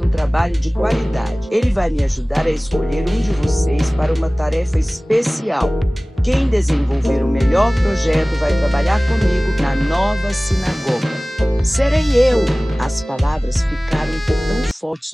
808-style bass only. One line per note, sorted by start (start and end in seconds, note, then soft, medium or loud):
0.00 0.15 A1 medium
0.17 1.43 A1 medium
1.63 2.68 E1 medium
2.71 3.09 E1 medium
3.07 3.40 G#1 medium
3.43 4.85 B1 medium
5.61 5.93 E1 medium
6.32 7.38 B1 medium
7.41 8.47 A1 loud
8.49 8.87 A1 medium
8.85 9.18 C2 loud
9.21 10.63 G1 medium
11.38 11.71 A1 medium
11.75 13.00 A1 medium
13.19 14.25 E1 medium
14.28 14.66 E1 medium
14.64 14.71 G#1 loud